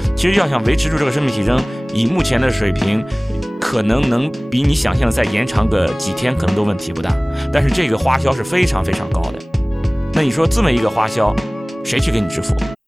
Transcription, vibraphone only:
Already playing: A3 C#4 E4 G#4
0.35 A3 C#4 E4 G#4
1.44 A3 C#4 E4 G#4
1.89 A3 C#4 E4 G#4
2.19 A3 C#4 E4 G#4
3.28 A3 C#4 E4 G#4
3.72 A3 C#4 E4 G#4
4.63 B3 D#4 E4 G#4
5.25 B3 D#4 E4 G#4
6.35 B3 D#4 E4 G#4
6.77 B3 D#4 E4 G#4
7.07 B3 C#4 E4 G#4
8.18 B3 D#4 E4 G#4
8.61 B3 D#4 E4 G#4
9.54 A3 C#4 E4 G#4
10.15 A3 C#4 E4 G#4
11.24 A3 C#4 E4 G#4
11.69 A3 C#4 E4 G#4
11.98 A3 C#4 E4 G#4

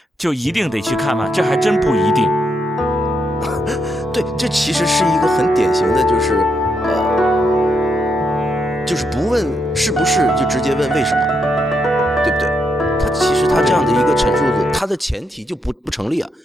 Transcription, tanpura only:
0.44 A2
1.21 D3
2.00 D3
2.80 D2
3.56 A2
4.34 D3
5.11 D3
5.87 D2
6.65 A2
7.42 D3
8.20 D3
8.99 D2
9.74 A2
10.53 D3
11.32 D3
12.05 D2
12.84 A2
13.62 D3
14.41 D3

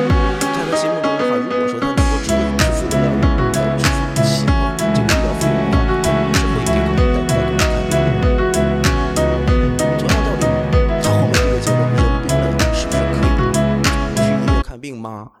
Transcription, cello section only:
2.29 C#2
2.91 C#2
3.53 C#2
4.16 C#2
4.78 C#2
5.41 C#2
6.04 C#2
6.66 C#2
7.29 C#2
7.91 C#2
8.54 C#2
9.16 C#2
9.79 C#2
10.41 C#2
11.04 G#2
11.66 B2
12.29 C#2
12.91 C#2
13.54 C#2
14.16 C#2

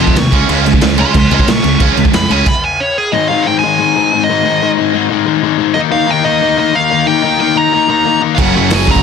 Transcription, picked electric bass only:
0.00 F1
0.15 D#2
0.32 C#2
0.49 C#2
0.82 C#2
1.15 C#2
1.30 C#2
1.48 A#2
1.64 C#2
1.80 C#2
1.97 C#2
2.14 F2
2.31 C#2
8.39 F#1
8.57 F#1
8.73 F#1
8.88 F#1

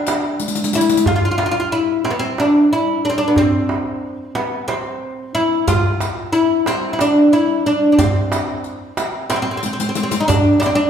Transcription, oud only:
Already playing: D4
0.75 E4
1.07 F4
1.16 F4
1.25 F4
1.31 F4
1.38 F4
1.46 F4
1.51 F4
1.60 F4
1.72 E4
2.05 C4
2.11 B3
2.19 C4
2.40 D4
2.73 E4
3.05 D4
3.10 C4
3.18 D4
3.28 B3
3.38 C4
4.35 B3
4.68 C4
5.35 E4
5.68 F4
6.33 E4
6.67 C4
6.93 E4
7.01 D4
7.33 E4
7.66 D4
7.92 D4
7.99 C4
9.30 C4
9.36 C4
9.42 C4
9.51 C4
9.57 C4
9.66 C4
9.73 C4
9.80 C4
9.89 C4
9.97 C4
10.03 C4
10.11 C4
10.20 D#4
10.28 D4
10.60 D4
10.66 C4
10.75 D4

